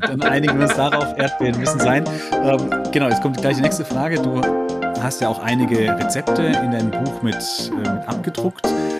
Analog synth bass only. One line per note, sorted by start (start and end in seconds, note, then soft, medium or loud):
0.22 0.33 D#2 loud
0.48 0.59 D#2 medium
0.61 0.73 D#2 medium
0.74 0.86 D#2 loud
1.01 1.12 D#2 loud
1.40 1.51 D#2 medium
1.67 1.78 D#3 medium
1.80 1.91 D#2 loud
2.06 2.17 D#3 loud
2.32 2.44 C2 loud
2.59 2.70 C2 medium
2.72 2.83 C2 loud
2.85 2.96 C2 loud
3.11 3.22 C2 medium
3.38 3.49 C2 loud
3.64 3.75 C2 medium
3.90 4.01 C2 loud
4.17 4.28 C3 medium
4.43 4.54 F1 loud
4.69 4.80 F1 medium
4.82 4.94 F1 loud
4.96 5.07 F1 loud
5.22 5.33 F1 medium
5.61 5.72 F1 loud
5.88 5.99 F2 medium
6.01 6.12 F1 loud
6.27 6.38 A#2 loud
6.53 6.65 A#1 loud
6.80 6.91 A#1 medium
6.93 7.04 A#1 loud
7.06 7.17 A#1 loud
7.32 7.44 A#1 loud
7.59 7.70 A#1 loud
7.85 7.96 A#1 loud
8.11 8.23 A#1 loud
8.38 8.49 A#2 medium
8.64 8.75 D#2 loud
8.77 8.88 D#2 medium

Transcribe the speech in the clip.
Dann einigen wir uns darauf. Erdbeeren müssen sein. Ähm, genau, jetzt kommt gleich die nächste Frage. Du hast ja auch einige Rezepte mhm. in deinem Buch mit, äh, mit abgedruckt.